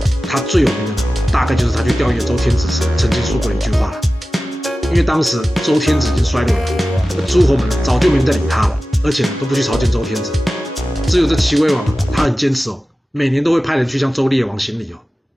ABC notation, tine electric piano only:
X:1
M:4/4
L:1/16
Q:"Swing 16ths" 1/4=98
K:Cblyd
V:1 name="Tine electric piano"
z2 [^D^F^G^c]2 [DFGc] z4 z [DFG^d] z3 [DFGc] [=F^FBc] | z2 [FGBd]2 [FGBd] z8 z [FGBd] z | z2 [FGBd]2 [FGBd] z8 z3 | z2 [^D^F^G^c]2 [DFGc] z8 z [DFGc] z |
z2 [^D^F^G^c]2 [DFGc] z8 z3 |]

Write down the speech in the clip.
他最有名的呢，大概就是他去调阅周天子时曾经说过的一句话了。因为当时周天子已经衰落了，那诸侯们呢早就没人再理他了，而且呢都不去朝见周天子。只有这齐威王啊，他很坚持哦，每年都会派人去向周烈王行礼哦。